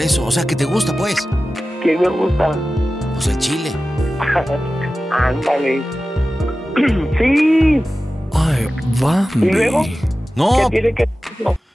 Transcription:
Already playing: analog synth bass D2, grand piano D3 D#3 G3 A#3 C4 G4, alto saxophone C5
0.09 analog synth bass C2, grand piano D#3 F3 A3 C4 F4, analog synth pad A3 D#4 F4, alto saxophone C5, kick, open hi-hat
0.60 alto saxophone D#5, closed hi-hat
1.08 closed hi-hat
1.32 analog synth bass C2, kick, cross-stick
1.56 alto saxophone C5, clap, closed hi-hat
2.04 analog synth bass D2, closed hi-hat
2.29 analog synth bass D2, kick
2.52 grand piano D#3 F3 A3 C4 F4, alto saxophone A4, closed hi-hat
2.77 kick
3.01 analog synth bass C2, closed hi-hat
3.25 analog synth bass C3, alto saxophone G4, kick
3.50 clap, closed hi-hat
3.74 analog synth bass D2, cross-stick
3.97 analog synth bass C2, grand piano D#3 F3 A#3 D4 F4, analog synth pad F3 G4 D5, alto saxophone G4, kick, open hi-hat
4.04 grand piano G3
4.46 analog synth bass C2, alto saxophone A4, closed hi-hat
4.95 alto saxophone A#4, closed hi-hat
5.19 analog synth bass A#1, kick
5.43 clap, closed hi-hat
5.92 analog synth bass C2, closed hi-hat
6.16 analog synth bass C2, kick
6.39 grand piano F#3 A#3 D4 D#4 F4, kick, closed hi-hat
6.46 grand piano G3
6.64 analog synth bass D2
6.88 analog synth bass D2, kick, closed hi-hat
7.12 kick
7.37 clap, closed hi-hat
7.61 analog synth bass C2, kick, cross-stick
7.85 analog synth bass G1, open hi-hat
8.33 analog synth bass C2, kick, closed hi-hat, downlifter
8.82 closed hi-hat
9.06 analog synth bass A1
9.30 clap, closed hi-hat
9.79 analog synth bass A1, closed hi-hat
9.95 closed hi-hat
10.03 analog synth bass A1, kick
10.11 closed hi-hat
10.27 analog synth bass G1, closed hi-hat
10.51 analog synth bass G1, kick
10.76 closed hi-hat
10.99 kick, closed hi-hat
11.24 clap, closed hi-hat
11.48 kick

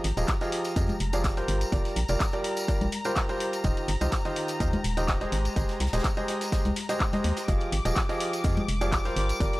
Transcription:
Already playing: violin section A#5
0.04 fm bass G#1, closed hi-hat, open hi-hat
0.17 fm bass D#1, grand piano F3 F4 G4 G#4 D#5, closed hi-hat, tambourine
0.28 kick, snare, clap, closed hi-hat, tambourine
0.41 grand piano F3 F4 G4 G#4 D#5, snare, closed hi-hat, tambourine
0.52 snare, closed hi-hat, open hi-hat
0.64 snare, closed hi-hat, tambourine
0.76 fm bass F2, grand piano F3 F4 G4 G#4 D#5, kick, closed hi-hat, tambourine
0.88 closed hi-hat, tambourine, high conga
1.00 fm bass F1, closed hi-hat, open hi-hat
1.13 grand piano F3 F4 G4 G#4 D5, closed hi-hat, tambourine
1.24 kick, snare, clap, closed hi-hat, tambourine
1.37 grand piano G3 F4 G4 A#4 C5, snare, closed hi-hat, tambourine
1.48 fm bass G1, snare, closed hi-hat, open hi-hat
1.61 closed hi-hat, tambourine
1.72 fm bass G1, grand piano G3 F4 G4 A#4 D5, kick, closed hi-hat, tambourine
1.85 snare, closed hi-hat, tambourine
1.96 fm bass A#1, closed hi-hat, open hi-hat
2.08 fm bass F1, grand piano G3 F4 G4 A#4 D5, closed hi-hat, tambourine
2.20 kick, snare, clap, closed hi-hat, tambourine
2.33 grand piano G3 F4 G4 A#4 D5, closed hi-hat, tambourine
2.44 closed hi-hat, open hi-hat
2.57 snare, closed hi-hat, tambourine
2.68 grand piano G3 F4 G4 A#4 D5, kick, closed hi-hat
2.81 fm bass A#1, closed hi-hat, tambourine, high conga
2.92 closed hi-hat, open hi-hat
3.05 grand piano G3 F4 G4 A#4 C5, closed hi-hat, tambourine
3.16 kick, snare, clap, closed hi-hat, tambourine
3.29 grand piano G3 F4 G4 A#4 C5, closed hi-hat, tambourine
3.40 closed hi-hat, open hi-hat
3.53 snare, closed hi-hat, tambourine
3.64 fm bass D#1, grand piano D#3 F4 G4 C5 D#5, kick, closed hi-hat, tambourine
3.77 closed hi-hat, tambourine
3.88 fm bass G1, closed hi-hat, open hi-hat
4.01 fm bass C2, grand piano D#3 F4 G4 C5 D#5, closed hi-hat, tambourine
4.12 kick, snare, clap, closed hi-hat, tambourine
4.25 grand piano D#3 F4 G4 C5 D#5, snare, closed hi-hat, tambourine
4.36 snare, closed hi-hat, open hi-hat
4.48 snare, closed hi-hat, tambourine
4.60 fm bass D#2, grand piano D#3 F4 G4 C5 D#5, kick, closed hi-hat, tambourine
4.73 closed hi-hat, tambourine, high conga
4.84 fm bass D#1, closed hi-hat, open hi-hat
4.97 grand piano D#3 F4 G4 C5 D#5, closed hi-hat, tambourine
5.08 kick, snare, clap, closed hi-hat, tambourine
5.21 grand piano G#3 G4 G#4 C5 D#5, snare, closed hi-hat, tambourine
5.32 fm bass G#1, snare, closed hi-hat, open hi-hat
5.45 closed hi-hat, tambourine
5.56 fm bass G#1, grand piano G#3 G4 G#4 C5 D#5, kick, closed hi-hat, tambourine
5.69 snare, closed hi-hat, tambourine
5.80 fm bass C2, snare, closed hi-hat, open hi-hat
5.86 snare, closed hi-hat
5.93 fm bass D#1, grand piano G#3 G4 G#4 C5 D#5, snare, closed hi-hat, tambourine
5.99 snare, closed hi-hat
6.04 kick, snare, clap, closed hi-hat, tambourine
6.17 grand piano G#3 G4 G#4 C5 D#5, closed hi-hat, tambourine
6.28 snare, closed hi-hat, open hi-hat
6.41 snare, closed hi-hat, tambourine
6.52 grand piano G#3 G4 G#4 C5 D#5, kick, snare, closed hi-hat, tambourine
6.65 fm bass C2, snare, closed hi-hat, tambourine, high conga
6.76 snare, closed hi-hat, open hi-hat
6.89 grand piano G#3 G4 G#4 C5 D#5, snare, closed hi-hat, tambourine
7.00 kick, snare, clap, closed hi-hat, tambourine
7.13 grand piano G#3 G4 G#4 C5 D#5, snare, closed hi-hat, tambourine, high conga
7.24 fm bass D#2, snare, closed hi-hat, open hi-hat
7.37 snare, closed hi-hat, tambourine
7.48 fm bass F1, grand piano F3 F4 G4 G#4 D#5, violin section D6, kick, closed hi-hat, tambourine
7.60 closed hi-hat, tambourine
7.72 fm bass G#1, closed hi-hat, open hi-hat
7.85 fm bass D#1, grand piano F3 F4 G4 G#4 D#5, closed hi-hat, tambourine
7.96 kick, snare, clap, closed hi-hat, tambourine
8.09 grand piano F3 F4 G4 G#4 D#5, snare, closed hi-hat, tambourine
8.20 snare, closed hi-hat, open hi-hat
8.33 snare, closed hi-hat, tambourine
8.44 fm bass F2, grand piano F3 F4 G4 G#4 D#5, kick, closed hi-hat, tambourine
8.57 closed hi-hat, tambourine, high conga
8.68 fm bass F1, closed hi-hat, open hi-hat
8.81 grand piano F3 F4 G4 G#4 D5, closed hi-hat, tambourine
8.92 kick, snare, clap, closed hi-hat, tambourine
9.05 grand piano G3 F4 G4 A#4 C5, snare, closed hi-hat, tambourine
9.16 fm bass G1, snare, closed hi-hat, open hi-hat
9.29 closed hi-hat, tambourine
9.40 fm bass G1, grand piano G3 F4 G4 A#4 D5, kick, closed hi-hat, tambourine
9.53 snare, closed hi-hat, tambourine

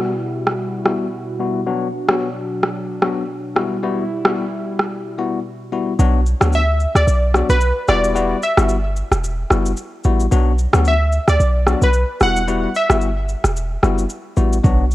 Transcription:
Already playing: analog synth pad B2 G3 E4 F#4, tine electric piano G3 B3 E4 F#4
0.47 cross-stick
0.86 tine electric piano G3 B3 E4 F#4, cross-stick
1.40 tine electric piano G3 B3 E4 F#4
1.66 tine electric piano F#3 B3 D4 F#4, analog synth pad F#3 D4
2.08 tine electric piano F#3 B3 D4 F#4, cross-stick
2.63 cross-stick
3.02 tine electric piano F#3 B3 D4 F#4, cross-stick
3.56 tine electric piano G3 B3 E4 F#4, analog synth pad G3 E4, cross-stick
3.83 tine electric piano G3 B3 E4 F#4
4.25 tine electric piano G3 B3 E4 F#4, cross-stick
4.79 cross-stick
5.18 tine electric piano G3 B3 E4 F#4
5.72 tine electric piano G3 B3 E4 F#4
5.99 808-style bass B1, tine electric piano F#3 B3 D4 F#4, shaker
6.26 shaker
6.41 808-style bass D2, tine electric piano F#3 B3 D4 F#4, cross-stick, shaker
6.53 synth pluck E5, shaker
6.80 shaker
6.95 808-style bass D2, synth pluck D5, cross-stick, shaker
7.07 808-style bass B1, shaker
7.34 tine electric piano F#3 B3 D4 F#4, cross-stick, shaker
7.49 808-style bass B1, synth pluck B4, shaker
7.61 shaker
7.88 808-style bass E1, tine electric piano G3 B3 E4 F#4, synth pluck D5, cross-stick, shaker
8.04 shaker
8.15 tine electric piano G3 B3 E4 F#4, shaker
8.42 synth pluck E5, shaker
8.57 808-style bass G1, tine electric piano G3 B3 E4 F#4, cross-stick, shaker
8.69 shaker
8.96 shaker
9.12 808-style bass E1, cross-stick, shaker
9.24 shaker
9.50 808-style bass F#1, tine electric piano G3 B3 E4 F#4, cross-stick, shaker
9.66 shaker
9.77 shaker
10.04 808-style bass A1, tine electric piano G3 B3 E4 F#4, shaker
10.20 shaker
10.31 808-style bass B1, tine electric piano F#3 B3 D4 F#4, shaker
10.58 shaker
10.73 808-style bass D2, tine electric piano F#3 B3 D4 F#4, cross-stick, shaker
10.85 synth pluck E5, shaker
11.12 shaker
11.28 808-style bass D2, synth pluck D5, cross-stick, shaker
11.40 808-style bass B1, shaker
11.66 tine electric piano F#3 B3 D4 F#4, cross-stick, shaker
11.82 808-style bass B1, synth pluck B4, shaker
11.93 shaker
12.20 808-style bass E1, tine electric piano G3 B3 E4 F#4, synth pluck F#5, cross-stick, shaker
12.36 shaker
12.48 tine electric piano G3 B3 E4 F#4, shaker
12.75 synth pluck E5, shaker
12.89 808-style bass G1, tine electric piano G3 B3 E4 F#4, cross-stick, shaker
13.01 shaker
13.29 shaker
13.44 808-style bass E1, cross-stick, shaker
13.56 shaker
13.83 808-style bass F#1, tine electric piano G3 B3 E4 F#4, cross-stick, shaker
13.98 shaker
14.10 shaker
14.37 808-style bass A1, tine electric piano G3 B3 E4 F#4, shaker
14.53 shaker
14.63 808-style bass B1, tine electric piano F#3 B3 D4 F#4, kick, shaker
14.91 shaker

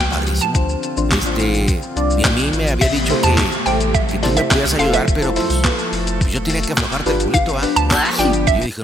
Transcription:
Already playing: analog synth pad F3 B3 G4, synth stab F4 G4 B4
0.00 sub bass C#2, synth pluck G5
0.12 shaker
0.27 closed hi-hat, shaker
0.40 synth pluck A5, shaker
0.55 sub bass D2, analog synth pad D3 C4 F4, synth stab D4 F4 C5, kick, closed hi-hat, shaker
0.69 shaker
0.83 closed hi-hat, shaker
0.97 sub bass A1, synth stab D4 F4 C5, shaker
1.11 kick, snare, clap, closed hi-hat, shaker
1.25 synth stab D4 F4 C5, shaker
1.40 closed hi-hat, shaker
1.54 shaker
1.68 kick, closed hi-hat, shaker
1.82 shaker
1.96 sub bass C2, synth stab D4 F4 D5, closed hi-hat, shaker
2.10 shaker
2.25 sub bass B1, kick, snare, clap, closed hi-hat, shaker
2.39 shaker
2.53 sub bass A1, closed hi-hat, shaker
2.67 shaker
2.81 sub bass A1, analog synth pad C3 A3 G4, synth pluck E5, kick, crash, downlifter, shaker
2.96 closed hi-hat, shaker
3.09 synth stab E4 G4 A4 C5, open hi-hat, shaker
3.23 sub bass E2, synth pluck A5, closed hi-hat, shaker
3.38 kick, snare, clap, shaker
3.52 closed hi-hat, shaker
3.66 sub bass A1, synth stab E4 G4 A4 C5, synth pluck G5, open hi-hat, shaker
3.80 closed hi-hat, shaker
3.94 synth pluck E5, kick, shaker
4.09 closed hi-hat, shaker
4.23 synth stab E4 G4 A4 C5, synth pluck D5, open hi-hat, shaker
4.37 synth pluck E5, closed hi-hat, shaker
4.51 kick, snare, clap, shaker
4.65 sub bass C2, closed hi-hat, shaker
4.79 sub bass F1, analog synth pad F3 A3 A4, synth stab E4 F4 A4 C5, synth pluck F5, open hi-hat, shaker
4.94 synth pluck E5, closed hi-hat, shaker
5.08 sub bass F1, kick, shaker
5.22 synth stab E4 F4 A4 C5, closed hi-hat, shaker
5.36 synth stab E4 F4 A4 C5, open hi-hat, shaker
5.50 sub bass C2, closed hi-hat, shaker
5.64 synth stab E4 F4 A4 B4, kick, snare, clap, shaker
5.79 closed hi-hat, shaker
5.93 sub bass F1, open hi-hat, shaker
6.07 closed hi-hat, shaker
6.21 kick, shaker
6.35 closed hi-hat, shaker
6.50 open hi-hat, shaker
6.63 closed hi-hat, shaker
6.78 kick, snare, clap, shaker
6.92 sub bass F1, closed hi-hat, shaker
7.06 sub bass G1, analog synth pad F3 B3 G4, synth stab D4 F4 G4 B4, open hi-hat, shaker
7.20 closed hi-hat, shaker
7.34 sub bass G1, synth pluck F5, kick, shaker
7.49 closed hi-hat, shaker
7.62 synth stab D4 F4 G4 B4, open hi-hat, shaker
7.76 sub bass D2, synth pluck A5, closed hi-hat, shaker
7.91 kick, snare, clap, shaker
8.05 closed hi-hat, shaker
8.19 sub bass G1, synth stab D4 F4 G4 D5, synth pluck G5, open hi-hat, shaker
8.33 closed hi-hat, shaker
8.47 synth pluck E5, kick, shaker
8.62 closed hi-hat, shaker

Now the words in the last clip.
padrísimo. Este, y a mí me había dicho que, que tú me podías ayudar, pero pues, pues yo tenía que aflojarte el culito, ¿ah? Y yo dije,